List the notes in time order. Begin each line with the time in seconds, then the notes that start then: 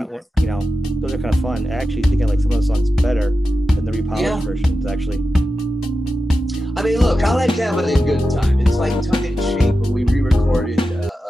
0.37 F1 D#4, kick, closed hi-hat
0.61 D#4, closed hi-hat
0.84 D4, closed hi-hat
1.08 D#4, closed hi-hat
1.32 C4, kick, closed hi-hat
1.55 D#4, closed hi-hat
1.80 D4, closed hi-hat
2.03 G1 D4, kick, closed hi-hat
2.28 D#4, closed hi-hat
2.50 D4, closed hi-hat
2.75 F4, closed hi-hat
2.98 D4, kick, closed hi-hat
3.21 F4, closed hi-hat
3.45 D4, closed hi-hat
3.69 F1 D#4, kick, closed hi-hat
3.93 D#4, closed hi-hat
4.17 D4, closed hi-hat
4.40 D#4, closed hi-hat
4.64 C4, kick, closed hi-hat
4.87 D#4, closed hi-hat
5.11 D4, closed hi-hat
5.35 A#1 D4, kick, closed hi-hat
5.58 D4, closed hi-hat
5.83 C4, closed hi-hat
6.06 D4, closed hi-hat
6.30 C4, kick, closed hi-hat
6.54 D#4, closed hi-hat
6.78 D4, closed hi-hat
7.00 F1 F3 C4 D#4 F4 G#4, kick, closed hi-hat
7.25 F2 D#4, closed hi-hat
7.48 F4, snare, closed hi-hat
7.71 F3 C4 D#4 G#4, snare, closed hi-hat
7.95 F1 G#4, kick, closed hi-hat
8.18 G4, closed hi-hat
8.42 C2 F4, kick, closed hi-hat
8.66 G1 G3 D4 F4 A#4, kick, closed hi-hat
8.89 D#4, snare, closed hi-hat
9.12 F4, snare, closed hi-hat
9.37 G3 D4 F4 G4 A#4, snare, closed hi-hat
9.60 G1 G4, kick, closed hi-hat
9.84 F4, closed hi-hat
10.07 G1 D4, kick, closed hi-hat
10.30 F1 F3 C4 D#4 F4 G#4, kick, closed hi-hat
10.54 F2 D#4, closed hi-hat
10.78 F4, snare, closed hi-hat
11.02 G#4, closed hi-hat